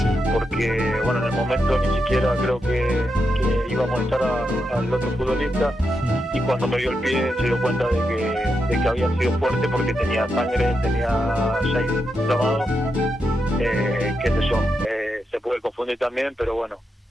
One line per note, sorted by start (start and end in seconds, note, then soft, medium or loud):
0.00 0.39 E1 medium
0.00 0.16 E3 medium
0.00 0.16 G3 medium
0.00 0.17 C4 medium
0.00 0.17 E4 medium
0.00 0.17 A4 medium
0.00 0.14 F#5 medium
0.15 0.26 E5 medium
0.24 0.34 E3 medium
0.24 0.34 G3 medium
0.24 0.35 C4 medium
0.24 0.35 E4 medium
0.24 0.35 A4 medium
0.24 0.44 G5 medium
0.51 0.93 E1 medium
0.51 0.69 E3 medium
0.51 0.69 G3 medium
0.51 0.69 B3 medium
0.51 0.70 D4 medium
0.51 0.70 E4 medium
0.51 0.69 G4 medium
0.51 0.58 A4 medium
0.51 0.70 B4 medium
0.68 0.73 B4 medium
0.78 0.88 E3 medium
0.78 0.88 G3 medium
0.78 0.88 B3 medium
0.78 0.88 D4 medium
0.78 0.88 E4 medium
0.78 0.89 G4 medium
0.78 0.93 A4 medium
0.78 0.88 B4 medium
0.93 1.19 B4 medium
1.03 1.46 B1 medium
1.03 1.22 E3 medium
1.03 1.22 G3 medium
1.03 1.22 B3 medium
1.03 1.22 D4 medium
1.03 1.22 E4 medium
1.03 1.23 G4 medium
1.03 1.22 B4 medium
1.21 1.32 D5 medium
1.31 1.40 E3 medium
1.31 1.40 G3 medium
1.31 1.41 B3 medium
1.31 1.41 D4 medium
1.31 1.41 E4 medium
1.31 1.42 G4 medium
1.31 1.41 B4 medium
1.31 1.46 G5 medium
1.47 1.58 E5 medium
1.56 1.99 E1 medium
1.56 1.75 E3 medium
1.56 1.75 G3 medium
1.56 1.76 B3 medium
1.56 1.75 D4 medium
1.56 1.75 E4 medium
1.56 1.76 G4 medium
1.56 1.75 B4 medium
1.56 2.48 D5 medium
1.83 1.93 E3 medium
1.83 1.93 G3 medium
1.83 1.94 B3 medium
1.83 1.93 D4 medium
1.83 1.94 E4 medium
1.83 1.94 G4 medium
1.83 1.94 B4 medium
2.09 2.51 B1 medium
2.09 2.27 E3 medium
2.09 2.27 G3 medium
2.09 2.28 B3 medium
2.09 2.28 D4 medium
2.09 2.28 E4 medium
2.09 2.28 G4 medium
2.09 2.28 B4 medium
2.36 2.46 E3 medium
2.36 2.46 G3 medium
2.36 2.47 B3 medium
2.36 2.46 D4 medium
2.36 2.46 E4 medium
2.36 2.47 G4 medium
2.36 2.46 B4 medium
2.62 3.04 B1 medium
2.62 2.81 B2 soft
2.62 2.81 F#3 medium
2.62 2.81 A3 medium
2.62 2.81 D#4 medium
2.62 2.81 F#4 medium
2.62 2.81 B4 medium
2.62 2.71 B4 medium
2.80 2.91 C5 medium
2.89 2.99 B2 medium
2.89 2.99 F#3 medium
2.89 2.99 A3 medium
2.89 2.99 D#4 medium
2.89 2.99 F#4 medium
2.89 2.99 B4 medium
2.89 3.05 B4 medium
3.07 3.66 C5 medium
3.15 3.57 F#1 medium
3.15 3.33 B2 medium
3.15 3.34 F#3 medium
3.15 3.34 A3 medium
3.15 3.34 D#4 medium
3.15 3.34 F#4 medium
3.15 3.34 B4 medium
3.42 3.52 B2 medium
3.42 3.52 F#3 medium
3.42 3.52 A3 medium
3.42 3.52 D#4 medium
3.42 3.52 F#4 medium
3.42 3.52 B4 medium
3.68 4.10 B1 medium
3.68 3.86 B2 medium
3.68 3.87 F#3 medium
3.68 3.87 A3 medium
3.68 3.87 D#4 medium
3.68 3.87 F#4 medium
3.68 3.87 B4 medium
3.68 3.85 B4 medium
3.86 3.96 C5 medium
3.95 4.05 B2 medium
3.95 4.05 F#3 medium
3.95 4.05 A3 medium
3.95 4.05 D#4 medium
3.95 4.05 F#4 medium
3.95 4.05 B4 medium
3.95 4.03 B4 medium
4.11 4.77 C5 medium
4.21 4.63 F#1 medium
4.21 4.39 B2 medium
4.21 4.39 F#3 medium
4.21 4.40 A3 medium
4.21 4.39 D#4 medium
4.21 4.40 F#4 medium
4.21 4.40 B4 medium
4.48 4.58 B2 medium
4.48 4.58 F#3 medium
4.48 4.58 A3 medium
4.48 4.58 D#4 medium
4.48 4.58 F#4 medium
4.48 4.58 B4 medium
4.73 5.16 B1 medium
4.73 4.93 B2 medium
4.73 4.93 F#3 medium
4.73 4.93 A3 medium
4.73 4.93 D#4 medium
4.73 4.93 F#4 medium
4.73 4.81 A4 medium
4.73 4.93 B4 medium
4.90 5.14 B4 medium
5.01 5.11 B2 medium
5.01 5.11 F#3 medium
5.01 5.11 A3 medium
5.01 5.11 D#4 medium
5.01 5.11 F#4 medium
5.01 5.11 B4 medium
5.18 5.22 B4 medium
5.26 5.69 F#1 medium
5.26 5.45 B2 medium
5.26 5.45 F#3 medium
5.26 5.45 A3 medium
5.26 5.45 D#4 medium
5.26 5.45 F#4 medium
5.26 5.51 B4 medium
5.26 5.45 B4 medium
5.53 5.63 B2 medium
5.53 5.63 F#3 medium
5.53 5.63 A3 medium
5.53 5.63 D#4 medium
5.53 5.63 F#4 medium
5.53 5.64 B4 medium
5.53 5.79 D#5 medium
5.79 6.22 E2 medium
5.79 5.98 E3 medium
5.79 5.98 G3 medium
5.79 5.99 B3 medium
5.79 5.98 D4 medium
5.79 5.98 E4 medium
5.79 5.99 G4 medium
5.79 5.98 B4 medium
5.79 6.56 E5 medium
6.06 6.16 E3 medium
6.06 6.16 G3 medium
6.06 6.17 B3 medium
6.06 6.16 D4 medium
6.06 6.16 E4 medium
6.06 6.18 G4 medium
6.06 6.16 B4 medium
6.32 6.74 B1 medium
6.32 6.51 E3 medium
6.32 6.51 G3 medium
6.32 6.51 B3 medium
6.32 6.51 D4 medium
6.32 6.51 E4 medium
6.32 6.51 G4 medium
6.32 6.51 B4 medium
6.59 6.69 E3 medium
6.59 6.69 G3 medium
6.59 6.70 B3 medium
6.59 6.70 D4 medium
6.59 6.70 E4 medium
6.59 6.70 G4 medium
6.59 6.70 B4 medium
6.85 7.28 E2 medium
6.85 7.04 E3 medium
6.85 7.04 G3 soft
6.85 7.04 B3 medium
6.85 7.05 D4 medium
6.85 7.04 E4 medium
6.85 7.04 G4 medium
6.85 7.02 A4 medium
6.85 7.05 B4 medium
7.03 7.08 B4 medium
7.12 7.22 E3 medium
7.12 7.23 G3 medium
7.12 7.22 B3 medium
7.12 7.23 D4 medium
7.12 7.23 E4 medium
7.12 7.22 G4 medium
7.12 7.28 A4 medium
7.12 7.23 B4 medium
7.29 7.82 B4 medium
7.38 7.81 B1 medium
7.38 7.57 E3 medium
7.38 7.57 G3 medium
7.38 7.56 B3 medium
7.38 7.57 D4 medium
7.38 7.57 E4 medium
7.38 7.57 G4 medium
7.38 7.57 B4 medium
7.65 7.75 E3 medium
7.65 7.75 G3 medium
7.65 7.75 B3 medium
7.65 7.75 D4 medium
7.65 7.75 E4 medium
7.65 7.76 G4 medium
7.65 7.76 B4 medium
7.83 7.93 C5 medium
7.91 8.33 E2 medium
7.91 8.09 E3 medium
7.91 8.09 G3 medium
7.91 8.10 B3 medium
7.91 8.09 D4 medium
7.91 8.09 E4 medium
7.91 8.11 G4 medium
7.91 8.10 B4 medium
7.91 8.18 D5 medium
8.18 8.28 E3 medium
8.18 8.28 G3 medium
8.18 8.29 B3 medium
8.18 8.28 D4 medium
8.18 8.28 E4 medium
8.18 8.29 G4 medium
8.18 8.28 B4 medium
8.18 8.33 E5 medium
8.35 8.58 F#5 loud
8.44 8.87 B1 medium
8.44 8.63 E3 medium
8.44 8.63 G3 medium
8.44 8.63 B3 medium
8.44 8.63 D4 medium
8.44 8.63 E4 medium
8.44 8.64 G4 medium
8.44 8.63 B4 medium
8.61 8.71 E5 medium
8.71 8.81 E3 medium
8.71 8.81 G3 medium
8.71 8.81 B3 medium
8.71 8.81 D4 medium
8.71 8.81 E4 medium
8.71 8.82 G4 medium
8.71 8.81 B4 medium
8.71 8.91 G5 medium
8.97 9.39 E2 medium
8.97 9.15 E3 medium
8.97 9.15 G3 medium
8.97 9.16 B3 medium
8.97 9.16 D4 medium
8.97 9.16 E4 medium
8.97 9.16 G4 medium
8.97 9.12 A4 medium
8.97 9.16 B4 medium
9.17 9.21 B4 medium
9.24 9.34 E3 medium
9.24 9.34 G3 medium
9.24 9.33 B3 medium
9.24 9.34 D4 medium
9.24 9.34 E4 medium
9.24 9.34 G4 medium
9.24 9.34 B4 medium
9.30 9.35 A4 medium
9.43 9.90 B4 medium
9.49 9.92 B1 medium
9.49 9.68 E3 medium
9.49 9.68 G3 medium
9.49 9.68 B3 medium
9.49 9.69 D4 medium
9.49 9.69 E4 medium
9.49 9.68 G4 medium
9.49 9.69 B4 medium
9.76 9.87 E3 medium
9.76 9.87 G3 medium
9.76 9.86 B3 medium
9.76 9.87 D4 medium
9.76 9.87 E4 medium
9.76 9.87 G4 medium
9.76 9.87 B4 medium
9.95 10.29 D5 medium
10.02 10.45 E2 medium
10.02 10.21 E3 medium
10.02 10.21 G3 medium
10.02 10.22 B3 medium
10.02 10.21 D4 medium
10.02 10.21 E4 medium
10.02 10.22 G4 medium
10.02 10.21 B4 medium
10.28 10.39 E3 medium
10.28 10.39 G3 medium
10.28 10.40 B3 medium
10.28 10.39 D4 medium
10.28 10.39 E4 medium
10.28 10.40 G4 medium
10.28 10.39 B4 medium
10.33 10.46 E5 medium
10.48 10.73 F#5 medium
10.56 10.98 B1 medium
10.56 10.74 E3 medium
10.56 10.74 G3 medium
10.56 10.75 B3 medium
10.56 10.74 D4 medium
10.56 10.74 E4 medium
10.56 10.75 G4 medium
10.56 10.74 B4 medium
10.74 10.84 E5 medium
10.83 10.93 E3 medium
10.83 10.93 G3 medium
10.83 10.93 B3 medium
10.83 10.93 D4 medium
10.83 10.93 E4 medium
10.83 10.93 G4 medium
10.83 10.93 B4 medium
10.83 11.03 G5 medium
11.08 11.51 A1 medium
11.08 11.27 E3 medium
11.08 11.27 G3 soft
11.08 11.27 C4 medium
11.08 11.27 E4 medium
11.08 11.27 A4 medium
11.08 11.24 A4 medium
11.27 11.37 B4 medium
11.35 11.45 E3 medium
11.35 11.45 G3 medium
11.35 11.45 C4 medium
11.35 11.45 E4 medium
11.35 11.45 A4 medium
11.39 11.51 A4 medium
11.52 12.00 B4 medium
11.60 12.03 E1 medium
11.60 11.80 E3 medium
11.60 11.80 G3 medium
11.60 11.80 C4 medium
11.60 11.80 E4 medium
11.60 11.80 A4 medium
11.88 11.98 E3 medium
11.88 11.98 G3 medium
11.88 11.99 C4 medium
11.88 11.98 E4 medium
11.88 11.99 A4 medium
12.06 12.11 C5 medium
12.14 12.56 A1 medium
12.14 12.33 E3 medium
12.14 12.33 G3 medium
12.14 12.33 C4 medium
12.14 12.33 E4 medium
12.14 12.33 A4 medium
12.18 12.41 D5 medium
12.41 12.51 E3 medium
12.41 12.51 G3 medium
12.41 12.51 C4 medium
12.41 12.51 E4 medium
12.41 12.52 A4 medium
12.41 12.56 E5 medium
12.59 12.82 F#5 medium
12.66 13.09 E1 medium
12.66 12.86 E3 medium
12.66 12.86 G3 medium
12.66 12.86 C4 medium
12.66 12.86 E4 medium
12.66 12.86 A4 medium
12.84 12.89 E5 medium
12.94 13.04 E3 medium
12.94 13.04 G3 medium
12.94 13.04 C4 medium
12.94 13.04 E4 medium
12.94 13.04 A4 medium
12.94 13.15 G5 medium
13.20 13.62 E1 medium
13.20 13.38 E3 medium
13.20 13.39 G3 medium
13.20 13.39 B3 medium
13.20 13.39 D4 medium
13.20 13.39 E4 medium
13.20 13.39 G4 medium
13.20 13.35 A4 medium
13.20 13.39 B4 medium
13.38 13.48 B4 medium
13.46 13.57 E3 medium
13.46 13.57 G3 medium
13.46 13.58 B3 medium
13.46 13.57 D4 medium
13.46 13.57 E4 medium
13.46 13.59 G4 medium
13.46 13.57 B4 medium
13.51 13.56 A4 medium
13.64 13.88 B4 medium
13.72 14.15 B1 medium
13.72 13.92 E3 medium
13.72 13.91 G3 medium
13.72 13.93 B3 medium
13.72 13.92 D4 medium
13.72 13.92 E4 medium
13.72 13.92 B4 medium
13.77 13.93 G4 medium
13.90 14.01 D5 medium
14.00 14.10 E3 medium
14.00 14.10 G3 medium
14.00 14.10 B3 medium
14.00 14.10 D4 medium
14.00 14.10 E4 medium
14.00 14.10 G4 medium
14.00 14.11 B4 medium
14.00 14.17 G5 medium
14.18 14.27 E5 medium
14.26 14.47 E1 medium
14.26 14.45 E3 medium
14.26 14.45 G3 medium
14.26 14.44 B3 medium
14.26 14.45 D4 medium
14.26 14.45 E4 medium
14.26 14.45 G4 medium
14.26 14.45 B4 medium
14.26 14.85 D5 medium
14.52 14.75 F#1 medium
14.52 14.63 E3 medium
14.52 14.63 G3 medium
14.52 14.64 B3 medium
14.52 14.63 D4 medium
14.52 14.63 E4 medium
14.52 14.64 G4 medium
14.52 14.63 B4 medium
14.79 14.85 G1 medium
14.79 14.85 E3 medium
14.79 14.85 G3 medium
14.79 14.85 B3 medium
14.79 14.85 D4 medium
14.79 14.85 E4 medium
14.79 14.85 G4 medium
14.79 14.85 B4 medium